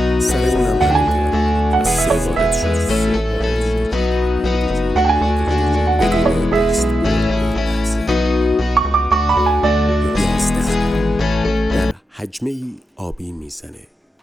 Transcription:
Already playing: B1 B2 F#3 B3 D#4 F#4
0.28 B1 F#3 B3 D#4 F#4
0.55 F#1
0.81 D2 D3 A3 D4 F#4 F#5
0.90 G5
0.95 G#5
1.06 D2 A3 D4 F#4
1.32 D2 D3 A3 D4 F#4
1.73 F#5
1.85 E1 E2 B2 E3 G#3 B3 G#4 F#5
1.98 E5
2.10 E1 C#5
2.36 E1 E3 G#3 B3 G#4 E5
2.63 E2 E3 G#3 B3 G#4
2.89 A1 A2 E3 A3 C#4 A4
3.14 A1 A3 C#4 A4
3.40 A#1 E3 A3 C#4 A4
3.92 B1 B2 F#3 B3 D#4 F#4
4.44 B1 F#3 B3 D#4 F#4
4.70 F#1
4.95 D2 D3 A3 D4 F#4 F#5
5.05 G5
5.09 G#5
5.21 D2 D4 F#4
5.25 A3
5.47 D#2 D3 A3 D4 F#4
5.74 A3 D4 F#4
5.87 F#5
5.99 E1 E2 B2 E3 G#3 B3 E4 F#5
6.12 E5
6.25 E1 C#5
6.51 E1 E3 G#3 B3 G#4 E5
6.55 E4
6.78 B1
7.04 A1 A2 E3 A3 C#4 E4
7.29 A1 C#4 E4
7.33 A3
7.55 A1 E3 A3 C#4 E4
8.07 B1 B2 F#3 B3 D#4 F#4
8.59 B1 F#3 B3 D#4 F#4
8.77 C#6
8.85 C#2
8.94 D6
9.11 D2 D3 A3 D4 F#4 C#6
9.29 B5
9.36 D2 A3 D4 F#4
9.46 G#5
9.63 D2 D3 A3 D4 F#4 D5
9.89 A3 D4 F#4
10.14 E1 E2 B2 E3 G#3 B3 G#4
10.41 E1
10.66 E1 E3 G#3 B3 G#4
10.93 G#1
11.19 A1 A2 E3 A3 C#4 A4
11.45 A1 A3 C#4 A4
11.70 A#1 E3 A3 C#4 A4

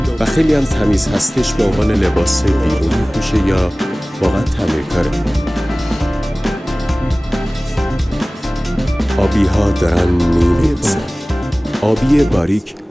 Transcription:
Already playing: D1 D3 F3 A3 C4 E5
0.04 kick, closed hi-hat, tambourine
0.18 D1, tambourine
0.27 G3, snare, clap, closed hi-hat, tambourine
0.40 snare
0.49 open hi-hat, tambourine
0.62 closed hi-hat, tambourine
0.71 G3 D4 E4 F4 C5, kick, closed hi-hat, tambourine
0.84 C3, closed hi-hat
0.93 kick, closed hi-hat, tambourine
1.06 D3, snare, tambourine
1.15 snare, clap, closed hi-hat, tambourine
1.28 snare
1.37 D1 D4 E4 F4 C5, closed hi-hat, tambourine
1.50 closed hi-hat, tambourine
1.59 F3, closed hi-hat, tambourine
1.71 C3, snare
1.82 D4, kick, closed hi-hat, tambourine
1.94 C2, snare, tambourine
2.03 G3, clap, closed hi-hat, tambourine
2.16 G3 D4 E4 F4 C5, snare
2.26 closed hi-hat, tambourine
2.38 tambourine
2.47 D3 D4 E4 F4 C5, kick, closed hi-hat, tambourine
2.59 closed hi-hat
2.69 D4, closed hi-hat, tambourine
2.82 tambourine
2.91 G3, snare, clap, closed hi-hat, tambourine
3.14 D1 D4 E4 F4 C5, closed hi-hat, tambourine
3.26 tambourine
3.36 D4 E4 F4 C5, kick, closed hi-hat, tambourine
3.49 C3
3.57 kick, closed hi-hat, tambourine
3.71 tambourine
3.80 G3, snare, clap, closed hi-hat, tambourine
3.93 snare
4.02 open hi-hat, tambourine
4.14 closed hi-hat, tambourine
4.23 G3 D4 E4 F4 C5, kick, closed hi-hat, tambourine
4.37 C3, closed hi-hat
4.46 kick, closed hi-hat, tambourine
4.58 D3, snare, tambourine
4.68 snare, clap, closed hi-hat, tambourine
4.81 snare
4.90 D1 D4 E4 F4 C5, closed hi-hat, tambourine
5.03 closed hi-hat, tambourine
5.12 A1 F3, closed hi-hat, tambourine, reverse cymbal
5.25 C3, snare
5.34 D4, kick, closed hi-hat, tambourine
5.47 D4 E4 F4 D5, snare, tambourine
5.56 G3, snare, clap, closed hi-hat, tambourine
5.69 G3 D4 E4 F4 E5, snare
5.79 A1, open hi-hat, tambourine
5.91 snare, closed hi-hat, tambourine
6.00 D1 D3 D4 E4 F4 C5 E5, kick, closed hi-hat, tambourine
6.13 closed hi-hat
6.23 D4, closed hi-hat, tambourine
6.35 tambourine
6.45 G3, snare, clap, closed hi-hat, tambourine
6.67 D1 D4 E4 F4 C5, closed hi-hat, tambourine
6.80 tambourine
6.89 D4 E4 F4 C5, kick, closed hi-hat, tambourine
7.01 C3
7.10 kick, closed hi-hat, tambourine
7.23 D1, tambourine
7.33 G3, snare, clap, closed hi-hat, tambourine
7.45 snare
7.55 open hi-hat, tambourine
7.67 closed hi-hat, tambourine
7.77 G3 D4 E4 F4 C5, kick, closed hi-hat, tambourine
7.90 C3, closed hi-hat
7.99 kick, closed hi-hat, tambourine
8.11 D3, snare, tambourine
8.21 snare, clap, closed hi-hat, tambourine
8.34 snare
8.43 D1 D4 E4 F4 C5, closed hi-hat, tambourine
8.55 closed hi-hat, tambourine
8.65 F3, closed hi-hat, tambourine
8.78 C3, snare
8.87 D4, kick, closed hi-hat, tambourine
9.00 C2, snare, tambourine
9.09 G3, clap, closed hi-hat, tambourine
9.21 G3 D4 E4 F4 C5, snare
9.31 closed hi-hat, tambourine
9.44 tambourine
9.53 D3 D4 E4 F4 C5, kick, closed hi-hat, tambourine
9.66 closed hi-hat
9.76 D4, closed hi-hat, tambourine
9.88 tambourine
9.97 G3, snare, clap, closed hi-hat, tambourine
10.20 D1 D4 E4 F4 C5, closed hi-hat, tambourine
10.32 tambourine
10.41 D4 E4 F4 C5, kick, closed hi-hat, tambourine
10.55 C3
10.64 kick, closed hi-hat, tambourine
10.76 tambourine
10.85 G3, snare, clap, closed hi-hat, tambourine
10.98 snare
11.08 open hi-hat, tambourine
11.20 closed hi-hat, tambourine
11.29 G3 D4 E4 F4 C5, kick, closed hi-hat, tambourine
11.42 C3, closed hi-hat
11.52 kick, closed hi-hat, tambourine
11.65 D3, snare, tambourine
11.74 snare, clap, closed hi-hat, tambourine
11.87 snare
11.96 D1 D4 E4 F4 C5, closed hi-hat, tambourine
12.09 closed hi-hat, tambourine
12.18 A1 F3, closed hi-hat, tambourine
12.31 C3, snare

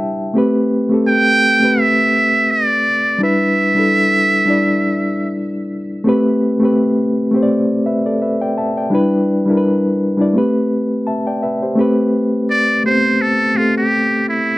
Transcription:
Already playing: G3 D4 E4 G4 B4 G5 A5
0.00 E5
0.34 A3 C4 G4
0.38 B4
0.89 A3 C4 G4
0.94 A4
1.08 G5
1.60 A3 C4 G4
1.64 B4
1.80 E5
2.51 D5
3.18 G3 D4 E4
3.23 B4 E5
3.75 G3 D4 E4
3.79 A4
4.45 G3 D4 E4
4.50 D5
6.04 A3 C4 G4
6.09 B4
6.60 A3 C4 G4
6.65 B4
7.31 A3 C4 G4
7.36 C5
7.43 D5
7.86 B4 E5
8.06 A4 D5
8.22 B4 E5
8.41 D5 G5
8.58 E5 A5
8.77 D5 G5
8.90 G3 D4 E4
8.95 B4
9.46 G3 D4 E4
9.51 A#4
9.57 B4
10.17 G3 D4 E4
10.21 D5
10.34 A3 C4 G4
10.38 B4
11.07 E5 A5
11.27 D5 G5
11.43 B4 E5
11.63 G4 C5
11.76 A3 C4 G4
11.81 B4
12.50 D5
12.84 A3 B3 G4 C5
12.88 C4 C5
13.21 A4
13.55 A3 C4 F4 G4
13.59 A4
13.77 G4
14.29 E4

